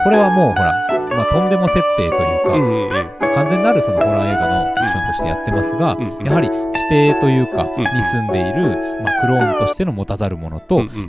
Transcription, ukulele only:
0.00 0.13 D4 medium
0.00 0.13 F#4 medium
0.00 0.13 A4 medium
0.13 0.91 D4 medium
0.13 0.90 F#4 medium
0.13 0.89 A4 medium
0.13 0.91 B4 medium
0.90 1.34 D4 medium
0.90 1.33 F#4 medium
0.90 1.33 A4 soft
0.90 1.32 B4 medium
1.33 2.12 D4 soft
1.33 2.10 F#4 soft
1.33 2.10 B4 soft
2.10 2.43 D4 soft
2.10 2.44 F#4 soft
2.10 2.43 B4 soft
2.44 3.21 D4 medium
2.44 3.21 F#4 medium
2.44 3.20 A4 soft
2.44 3.22 B4 medium
3.21 3.97 D4 medium
3.21 3.98 E4 medium
3.21 3.96 G#4 medium
3.21 3.98 B4 medium
3.97 4.42 D4 medium
3.97 4.41 E4 medium
3.97 4.41 G#4 medium
3.97 4.41 B4 medium
4.42 5.20 D4 soft
4.42 5.19 E4 soft
4.42 5.18 B4 soft
5.19 5.51 D4 soft
5.19 5.51 E4 soft
5.19 5.52 B4 soft
5.51 6.30 D4 medium
5.51 6.30 E4 medium
5.51 6.29 G#4 medium
5.51 6.29 B4 medium
6.30 7.06 E4 medium
6.30 7.08 F#4 medium
6.30 7.07 A4 medium
6.30 7.09 C#5 medium
7.07 7.51 E4 medium
7.07 7.51 F#4 medium
7.07 7.51 A4 medium
7.07 7.50 C#5 medium
7.52 8.29 E4 soft
7.52 8.29 F#4 soft
7.52 8.29 C#5 soft
8.29 8.61 E4 soft
8.29 8.62 F#4 soft
8.29 8.62 C#5 soft
8.62 9.39 E4 medium
8.62 9.39 F#4 medium
8.62 9.39 A4 medium
8.62 9.39 C#5 medium
9.39 9.74 D4 medium
9.39 9.74 F#4 medium
9.39 9.74 A4 medium

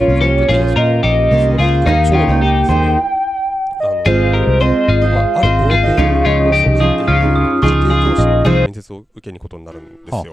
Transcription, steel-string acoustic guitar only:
0.09 0.47 A#3 soft
0.09 0.49 C#4 soft
0.09 0.50 F4 soft
0.49 1.31 A#3 medium
0.49 1.31 C#4 medium
0.49 1.32 F4 medium
0.49 1.33 C5 medium
1.31 1.57 A#3 medium
1.31 1.59 C#4 medium
1.31 1.60 F4 medium
1.31 1.60 C5 medium
1.59 1.86 A#3 medium
1.59 1.87 C#4 medium
1.59 1.87 F4 medium
1.59 1.88 C5 medium
1.87 2.28 D#3 medium
1.87 2.28 A#3 medium
1.87 2.28 D#4 medium
1.87 2.26 G4 medium
2.27 2.69 A#3 soft
2.27 2.70 D#4 soft
2.27 2.69 G4 medium
2.69 2.96 D#3 medium
2.69 2.97 A#3 medium
2.69 2.97 D#4 medium
2.69 2.98 G4 medium
4.05 5.98 G#3 medium
4.05 4.59 C4 medium
4.05 4.61 F4 medium
4.05 4.61 C5 medium
4.05 4.63 D#5 medium
4.60 5.02 C4 medium
4.60 5.02 F4 medium
4.60 5.02 C5 medium
4.60 5.00 D#5 medium
5.02 5.42 F4 soft
5.02 5.43 C5 soft
5.02 5.43 D#5 medium
5.42 5.84 C4 medium
5.42 5.85 F4 medium
5.42 5.84 C5 medium
5.42 5.82 D#5 medium
5.83 5.99 F4 soft
5.83 5.98 C5 soft
5.83 5.98 D#5 medium
5.97 6.80 C#3 medium
5.97 6.79 F3 medium
5.97 6.80 C#4 medium
5.97 6.81 D#4 medium
5.97 6.82 G#4 medium
6.79 7.21 F3 medium
6.79 7.22 C#4 medium
6.79 7.21 D#4 medium
6.79 7.19 G#4 medium
7.20 7.62 C#4 soft
7.20 7.63 D#4 medium
7.20 7.62 G#4 medium
7.62 8.03 F3 medium
7.62 8.04 C#4 medium
7.62 8.04 D#4 medium
7.62 8.02 G#4 medium
8.04 8.45 C#4 soft
8.04 8.45 D#4 medium
8.04 8.45 G#4 medium
8.45 8.66 C3 medium
8.45 8.66 F3 medium
8.45 8.66 C4 medium
8.45 8.66 D#4 medium
8.45 8.66 G#4 medium

